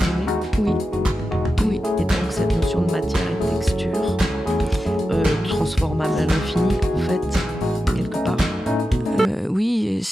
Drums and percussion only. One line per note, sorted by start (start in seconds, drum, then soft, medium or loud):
0.00 kick loud
0.00 snare loud
0.00 clap medium
0.02 clap medium
0.28 closed hi-hat medium
0.41 snare soft
0.41 closed hi-hat soft
0.53 kick loud
0.53 closed hi-hat medium
0.80 closed hi-hat medium
0.93 closed hi-hat soft
1.05 kick loud
1.05 clap medium
1.05 high tom medium
1.19 mid tom medium
1.32 mid tom medium
1.45 floor tom medium
1.58 kick loud
1.58 closed hi-hat medium
1.85 closed hi-hat medium
1.98 closed hi-hat soft
2.10 kick loud
2.10 snare loud
2.10 clap medium
2.11 clap medium
2.24 closed hi-hat soft
2.37 closed hi-hat medium
2.50 kick medium
2.50 snare soft
2.50 closed hi-hat soft
2.62 kick loud
2.62 closed hi-hat medium
2.89 closed hi-hat medium
3.02 closed hi-hat soft
3.15 kick loud
3.15 snare loud
3.15 clap medium
3.41 open hi-hat medium
3.56 closed hi-hat soft
3.67 kick loud
3.67 closed hi-hat medium
3.94 closed hi-hat medium
4.07 closed hi-hat soft
4.19 kick loud
4.19 snare loud
4.19 clap medium
4.21 clap loud
4.47 closed hi-hat medium
4.60 kick medium
4.60 closed hi-hat soft
4.72 kick loud
4.72 closed hi-hat medium
4.86 closed hi-hat soft
4.99 closed hi-hat medium
5.12 closed hi-hat soft
5.25 kick loud
5.25 snare loud
5.25 clap medium
5.52 open hi-hat medium
5.66 closed hi-hat soft
5.78 kick loud
5.78 closed hi-hat medium
6.04 closed hi-hat medium
6.18 closed hi-hat soft
6.29 kick loud
6.29 snare loud
6.29 clap medium
6.31 clap loud
6.57 closed hi-hat medium
6.70 kick medium
6.70 snare soft
6.70 closed hi-hat soft
6.82 kick loud
6.82 closed hi-hat medium
7.09 closed hi-hat medium
7.22 closed hi-hat soft
7.35 kick loud
7.35 snare loud
7.35 clap medium
7.49 closed hi-hat soft
7.61 open hi-hat medium
7.75 closed hi-hat soft
7.87 kick loud
7.87 closed hi-hat medium
8.01 closed hi-hat soft
8.14 closed hi-hat medium
8.27 closed hi-hat soft
8.39 kick loud
8.39 snare loud
8.39 clap medium
8.66 closed hi-hat medium
8.80 closed hi-hat soft
8.92 kick loud
8.92 closed hi-hat medium
9.05 closed hi-hat soft
9.18 closed hi-hat medium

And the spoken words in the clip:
données. Oui. Oui. Et donc cette notion de matière et de texture, transformable à l'infini, en fait, quelque part. oui,